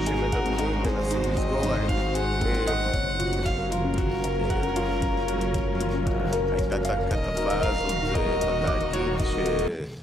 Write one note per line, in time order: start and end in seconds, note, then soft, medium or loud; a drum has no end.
0.00 2.91 G#1 loud
0.00 2.93 G#3 medium
0.00 0.59 D#4 medium
0.00 3.74 D#4 medium
0.00 1.11 F#4 loud
0.00 2.94 F#4 medium
0.00 0.86 A#4 loud
0.00 2.67 D#5 medium
0.06 0.15 F#4 medium
0.06 0.21 G#4 medium
0.06 closed hi-hat medium
0.32 0.38 G#4 loud
0.32 0.48 F#5 loud
0.32 kick loud
0.32 closed hi-hat soft
0.45 0.58 C4 loud
0.45 closed hi-hat soft
0.59 0.83 D#4 loud
0.59 closed hi-hat medium
0.64 4.51 C5 loud
0.72 0.84 D#4 medium
0.84 0.93 C4 medium
0.84 1.00 G#4 medium
0.84 1.38 C5 loud
0.84 kick loud
0.84 closed hi-hat soft
1.11 1.23 D#4 loud
1.11 1.36 F#4 medium
1.11 closed hi-hat medium
1.24 closed hi-hat soft
1.36 1.62 C4 medium
1.36 1.42 F#4 medium
1.36 1.90 D#5 loud
1.36 kick loud
1.36 closed hi-hat soft
1.50 1.62 G#4 loud
1.63 1.88 D#4 medium
1.63 closed hi-hat medium
1.63 mid tom medium
1.76 1.88 C4 medium
1.88 1.98 D#4 medium
1.88 2.14 F#4 medium
1.88 2.16 F5 loud
1.88 kick loud
1.88 closed hi-hat soft
2.15 2.24 F#4 medium
2.15 2.30 G#4 medium
2.15 2.66 F#5 loud
2.15 closed hi-hat medium
2.41 2.66 C4 medium
2.41 2.47 G#4 loud
2.41 kick loud
2.41 closed hi-hat soft
2.54 2.67 C4 loud
2.54 closed hi-hat soft
2.66 2.92 D#5 loud
2.66 3.47 F#5 loud
2.66 closed hi-hat medium
2.80 2.93 D#4 medium
2.93 7.08 F#1 loud
2.93 7.11 F#3 medium
2.93 3.02 C#4 medium
2.93 3.08 C#4 medium
2.93 kick loud
2.93 closed hi-hat soft
3.19 3.32 F4 loud
3.19 3.44 F#4 medium
3.19 closed hi-hat medium
3.33 8.35 C#4 medium
3.33 closed hi-hat soft
3.45 3.51 F#4 medium
3.45 3.72 F5 loud
3.45 3.70 F5 medium
3.45 kick loud
3.45 closed hi-hat soft
3.58 3.71 A#4 loud
3.71 3.96 F4 medium
3.71 6.58 A#4 medium
3.71 closed hi-hat medium
3.71 mid tom medium
3.77 9.68 A#4 medium
3.84 3.97 C#4 medium
3.97 4.07 F4 medium
3.97 4.23 F#4 loud
3.97 kick loud
3.97 closed hi-hat soft
4.24 4.33 F#4 medium
4.24 4.39 A#4 medium
4.24 closed hi-hat medium
4.49 4.55 A#4 loud
4.49 4.65 F#5 loud
4.49 kick loud
4.49 closed hi-hat soft
4.63 4.75 C#4 loud
4.63 closed hi-hat soft
4.76 5.01 F4 loud
4.76 closed hi-hat medium
4.89 5.01 F4 medium
5.02 5.11 C#4 medium
5.02 5.17 A#4 medium
5.02 kick loud
5.02 closed hi-hat soft
5.28 5.41 F4 loud
5.28 5.53 F#4 medium
5.28 closed hi-hat medium
5.41 closed hi-hat soft
5.54 5.79 C#4 medium
5.54 5.60 F#4 medium
5.54 kick loud
5.54 closed hi-hat soft
5.67 5.80 A#4 loud
5.80 6.05 F4 medium
5.80 closed hi-hat medium
5.80 mid tom medium
5.93 6.06 C#4 medium
6.06 6.15 F4 medium
6.06 6.31 F#4 medium
6.06 kick loud
6.06 closed hi-hat soft
6.20 mid tom medium
6.32 6.38 A#4 medium
6.32 6.48 A#4 medium
6.32 closed hi-hat medium
6.45 6.51 A#4 medium
6.58 6.84 C#4 medium
6.58 6.67 C#5 loud
6.58 kick loud
6.58 closed hi-hat soft
6.72 6.84 F#4 loud
6.72 closed hi-hat soft
6.85 7.10 F5 loud
6.85 closed hi-hat medium
6.98 7.07 A#4 loud
7.11 9.68 D#1 loud
7.11 9.68 D#3 medium
7.11 7.20 D#4 medium
7.11 7.26 D#4 medium
7.11 7.64 D#5 loud
7.11 kick loud
7.11 closed hi-hat soft
7.35 9.68 D#4 medium
7.35 9.68 F#4 medium
7.35 7.49 F#4 medium
7.35 7.62 A#4 medium
7.35 closed hi-hat medium
7.50 closed hi-hat soft
7.62 7.69 A#4 medium
7.62 8.16 F5 loud
7.62 7.88 A#5 medium
7.62 kick loud
7.62 closed hi-hat soft
7.76 7.89 D#5 loud
7.89 8.14 F#4 medium
7.89 closed hi-hat medium
7.89 mid tom medium
8.02 8.15 D#4 medium
8.14 8.40 A#4 loud
8.14 8.94 D#5 loud
8.14 kick loud
8.14 closed hi-hat soft
8.41 8.50 A#4 medium
8.41 8.56 D#5 medium
8.41 closed hi-hat medium
8.67 8.73 D#5 loud
8.67 8.82 D6 loud
8.67 kick loud
8.67 closed hi-hat soft
8.80 8.93 D#4 loud
8.80 closed hi-hat soft
8.93 9.18 F#4 loud
8.93 9.19 C#5 loud
8.93 closed hi-hat medium
9.06 9.19 F#4 medium
9.20 9.28 D#4 medium
9.20 9.34 D#5 medium
9.20 9.68 D#5 loud
9.20 kick loud
9.20 closed hi-hat soft
9.45 9.58 F#4 loud
9.45 9.68 A#4 medium
9.45 closed hi-hat medium
9.59 closed hi-hat soft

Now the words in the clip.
שמדברים מנסים לסגור... אה, אה, הייתה את הכתבה הזאת בתאגיד ש...